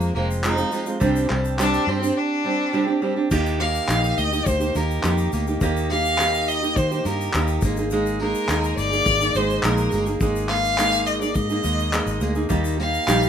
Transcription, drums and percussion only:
0.01 shaker soft
0.16 tambourine medium
0.31 shaker soft
0.44 clap loud
0.44 shaker medium
0.57 shaker medium
0.72 tambourine medium
0.72 shaker medium
0.86 shaker soft
1.01 kick loud
1.01 shaker medium
1.16 shaker medium
1.30 clap loud
1.30 tambourine medium
1.45 shaker soft
1.59 clap loud
1.59 shaker medium
1.74 shaker soft
1.88 tambourine medium
2.03 shaker medium
3.31 kick loud
3.31 crash loud
3.31 shaker medium
3.46 shaker medium
3.60 tambourine medium
3.75 shaker soft
3.88 clap loud
3.88 shaker medium
4.04 shaker medium
4.18 tambourine medium
4.18 shaker soft
4.33 shaker medium
4.46 kick loud
4.46 shaker medium
4.61 shaker medium
4.75 tambourine medium
4.75 shaker medium
4.91 shaker soft
5.03 clap loud
5.03 shaker medium
5.18 shaker soft
5.32 tambourine medium
5.32 shaker medium
5.47 shaker soft
5.61 kick loud
5.61 shaker medium
5.77 shaker medium
5.90 tambourine medium
6.06 shaker soft
6.18 clap loud
6.18 shaker medium
6.34 shaker soft
6.48 tambourine medium
6.48 shaker medium
6.64 shaker medium
6.76 kick loud
6.76 shaker medium
6.92 shaker soft
7.05 tambourine medium
7.05 shaker medium
7.21 shaker soft
7.33 clap loud
7.33 shaker medium
7.48 shaker medium
7.61 kick loud
7.61 tambourine medium
7.61 shaker medium
7.77 shaker soft
7.91 shaker medium
8.06 shaker medium
8.20 tambourine medium
8.35 shaker soft
8.48 clap loud
8.48 shaker medium
8.64 shaker medium
8.78 tambourine medium
8.78 shaker medium
8.93 shaker medium
9.06 kick loud
9.06 shaker medium
9.21 shaker medium
9.35 tambourine medium
9.35 shaker medium
9.50 shaker soft
9.63 clap loud
9.63 shaker medium
9.77 shaker medium
9.91 tambourine medium
9.91 shaker medium
10.06 shaker soft
10.21 kick loud
10.21 shaker medium
10.36 shaker medium
10.49 clap loud
10.49 tambourine medium
10.65 shaker soft
10.78 clap loud
10.78 shaker medium
10.93 shaker soft
11.07 tambourine medium
11.07 shaker medium
11.22 shaker medium
11.35 kick loud
11.35 shaker medium
11.50 shaker soft
11.64 tambourine medium
11.64 shaker medium
11.80 shaker soft
11.93 clap loud
11.93 shaker medium
12.07 shaker medium
12.21 tambourine medium
12.21 shaker medium
12.35 shaker soft
12.49 kick loud
12.49 shaker medium
12.65 shaker medium
12.80 tambourine medium
12.94 shaker medium
13.08 clap loud
13.08 shaker medium
13.23 shaker medium

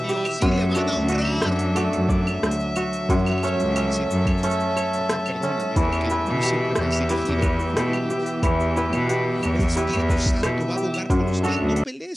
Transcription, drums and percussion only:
0.09 shaker medium
0.25 open hi-hat soft
0.25 claves medium
0.25 shaker soft
0.41 kick loud
0.41 open hi-hat medium
0.41 shaker soft
0.59 shaker soft
0.75 claves medium
0.75 shaker medium
0.92 shaker soft
1.08 open hi-hat medium
1.08 shaker soft
1.25 claves medium
1.42 cross-stick medium
1.42 shaker medium
1.59 open hi-hat soft
1.76 open hi-hat medium
1.76 claves medium
1.76 shaker soft
1.93 open hi-hat soft
2.09 kick loud
2.09 shaker medium
2.27 claves medium
2.27 shaker soft
2.43 cross-stick medium
2.43 shaker soft
2.51 open hi-hat medium
2.60 shaker soft
2.76 claves medium
2.76 shaker medium
2.93 open hi-hat soft
2.93 shaker soft
3.09 kick loud
3.09 open hi-hat medium
3.09 shaker soft
3.26 claves medium
3.26 shaker soft
3.32 claves medium
3.38 claves medium
3.43 claves soft
3.43 shaker medium
3.49 claves soft
3.54 claves soft
3.60 open hi-hat soft
3.60 shaker soft
3.76 open hi-hat medium
3.76 claves medium
3.76 shaker soft
3.93 open hi-hat soft
4.11 shaker medium
4.26 kick medium
4.26 open hi-hat soft
4.26 claves medium
4.26 shaker soft
4.38 shaker soft
4.43 open hi-hat medium
4.43 shaker soft
4.49 open hi-hat soft
4.49 shaker soft
4.60 shaker soft
4.77 claves medium
4.77 shaker medium
4.93 open hi-hat soft
4.93 shaker soft
5.09 cross-stick medium
5.09 open hi-hat medium
5.09 shaker soft
5.26 claves medium
5.26 shaker soft
5.43 shaker medium
5.60 open hi-hat soft
5.60 shaker soft
5.76 kick loud
5.76 open hi-hat medium
5.76 shaker soft
5.92 claves medium
5.92 shaker soft
6.10 shaker medium
6.26 shaker soft
6.43 open hi-hat medium
6.43 claves medium
6.43 shaker soft
6.75 cross-stick medium
6.75 shaker medium
6.92 open hi-hat soft
6.92 claves medium
6.92 shaker soft
7.09 open hi-hat medium
7.09 shaker soft
7.25 open hi-hat soft
7.42 kick loud
7.42 claves medium
7.42 shaker medium
7.60 shaker soft
7.77 cross-stick medium
7.77 open hi-hat medium
7.77 shaker soft
7.93 claves medium
7.93 shaker soft
8.10 shaker medium
8.26 open hi-hat soft
8.26 shaker soft
8.43 kick loud
8.43 open hi-hat medium
8.43 claves medium
8.43 shaker soft
8.60 shaker soft
8.77 shaker medium
8.93 claves medium
8.93 shaker soft
9.10 open hi-hat medium
9.10 shaker soft
9.43 claves medium
9.43 shaker medium
9.60 kick loud
9.60 open hi-hat soft
9.60 shaker soft
9.77 open hi-hat medium
9.77 shaker soft
9.93 open hi-hat soft
9.93 claves medium
10.10 kick medium
10.10 shaker medium
10.26 kick loud
10.26 shaker soft
10.43 cross-stick medium
10.43 open hi-hat medium
10.43 claves medium
10.43 shaker soft
10.61 shaker soft
10.77 shaker medium
10.94 open hi-hat soft
10.94 claves medium
10.94 shaker soft
11.10 kick loud
11.10 open hi-hat medium
11.10 shaker soft
11.27 shaker soft
11.44 claves soft
11.44 shaker medium
11.46 claves soft
11.49 claves soft
11.52 claves medium
11.52 shaker soft
11.54 claves medium
11.56 claves medium
11.76 open hi-hat medium
11.76 shaker soft

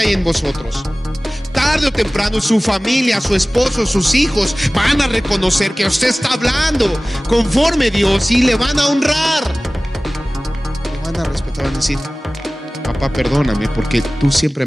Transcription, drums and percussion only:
0.05 kick loud
0.05 closed hi-hat medium
0.15 kick loud
0.35 kick loud
0.35 closed hi-hat medium
0.45 snare loud
0.55 closed hi-hat medium
0.75 closed hi-hat medium
0.85 closed hi-hat medium
1.05 closed hi-hat soft
1.15 closed hi-hat medium
1.25 snare loud
1.25 closed hi-hat medium
1.45 closed hi-hat medium
1.55 kick loud
1.55 closed hi-hat soft
1.57 closed hi-hat soft
1.60 closed hi-hat soft
1.62 kick loud
1.62 closed hi-hat soft
1.65 closed hi-hat medium
1.75 kick loud
1.95 kick loud
1.95 closed hi-hat soft
2.01 snare loud
2.01 closed hi-hat soft
2.08 closed hi-hat soft
2.15 closed hi-hat medium
2.35 closed hi-hat medium
2.45 closed hi-hat medium
2.65 kick medium
2.65 closed hi-hat soft
2.75 closed hi-hat soft
2.85 snare loud
2.85 closed hi-hat medium
2.90 closed hi-hat soft
2.95 closed hi-hat soft
3.00 closed hi-hat soft
3.05 closed hi-hat medium
3.15 closed hi-hat soft
3.17 closed hi-hat soft
3.20 closed hi-hat soft
3.22 kick loud
3.22 closed hi-hat soft
3.25 closed hi-hat medium
3.27 closed hi-hat soft
3.30 closed hi-hat soft
3.32 kick loud
3.32 closed hi-hat soft
3.55 kick loud
3.55 closed hi-hat medium
3.65 snare loud
3.75 closed hi-hat medium
3.95 closed hi-hat medium
4.05 closed hi-hat medium
4.35 closed hi-hat soft
4.45 snare loud
4.45 closed hi-hat medium
4.65 closed hi-hat medium
4.75 kick loud
4.75 closed hi-hat soft
4.85 kick loud
4.85 closed hi-hat medium
4.95 kick loud
5.15 kick loud
5.15 closed hi-hat soft
5.25 snare loud
5.35 closed hi-hat medium
5.55 closed hi-hat soft
5.65 closed hi-hat medium
5.85 kick medium
5.85 closed hi-hat soft
5.95 closed hi-hat soft
6.05 snare loud
6.05 closed hi-hat medium
6.25 closed hi-hat medium
6.35 closed hi-hat soft
6.45 kick loud
6.45 closed hi-hat medium
6.55 kick loud
6.75 kick loud
6.75 closed hi-hat soft
6.85 snare loud
6.95 closed hi-hat medium
7.15 closed hi-hat medium
7.25 closed hi-hat medium
7.45 closed hi-hat soft
7.55 closed hi-hat soft
7.65 snare loud
7.65 closed hi-hat medium
7.85 closed hi-hat medium
7.95 kick medium
7.95 closed hi-hat soft
7.97 closed hi-hat soft
8.00 closed hi-hat soft
8.02 kick medium
8.02 closed hi-hat soft
8.05 kick medium
8.05 closed hi-hat medium
8.11 kick medium
8.15 kick loud
8.18 kick medium
8.21 kick loud
8.21 closed hi-hat soft
8.35 kick loud
8.35 closed hi-hat medium
8.45 snare loud
8.55 closed hi-hat medium
8.65 closed hi-hat soft
8.75 closed hi-hat medium
8.85 closed hi-hat medium
9.05 kick medium
9.05 closed hi-hat soft
9.15 closed hi-hat medium
9.25 snare loud
9.25 closed hi-hat medium
9.45 closed hi-hat medium
9.55 closed hi-hat medium
9.65 kick loud
9.65 closed hi-hat medium
9.75 kick loud
9.85 finger snap medium
9.95 kick loud
9.95 closed hi-hat medium
10.05 snare loud
10.15 finger snap medium
10.15 closed hi-hat medium
10.35 closed hi-hat medium
10.45 closed hi-hat medium
10.55 finger snap medium
10.65 closed hi-hat soft
10.75 closed hi-hat medium
10.85 snare loud
10.85 closed hi-hat medium
10.95 finger snap medium
11.05 closed hi-hat medium
11.15 kick loud
11.15 closed hi-hat medium
11.25 finger snap medium
11.25 kick loud
11.25 closed hi-hat medium
11.35 kick loud
11.55 closed hi-hat medium
11.60 kick loud
11.65 finger snap medium
11.65 snare loud
11.75 closed hi-hat medium
11.95 closed hi-hat soft
11.97 closed hi-hat soft
12.00 closed hi-hat soft
12.02 finger snap medium
12.02 closed hi-hat soft
12.05 closed hi-hat medium
12.25 kick medium
12.35 finger snap medium
12.35 closed hi-hat medium
12.37 finger snap medium
12.40 finger snap soft
12.42 finger snap soft
12.45 finger snap soft
12.45 snare loud
12.45 closed hi-hat medium
12.47 finger snap soft
12.50 finger snap soft
12.52 finger snap soft
12.75 finger snap medium
12.75 closed hi-hat medium
12.85 kick loud
12.85 closed hi-hat medium
12.95 kick loud
13.15 finger snap soft
13.15 kick loud
13.15 closed hi-hat medium
13.25 snare loud
13.35 closed hi-hat medium
13.45 finger snap medium
13.55 closed hi-hat medium
13.65 closed hi-hat medium
13.85 finger snap medium
13.85 closed hi-hat soft
13.95 closed hi-hat soft
13.97 closed hi-hat soft
14.00 closed hi-hat soft
14.02 snare loud
14.02 closed hi-hat soft
14.05 closed hi-hat medium
14.25 finger snap medium
14.35 kick loud
14.35 closed hi-hat medium

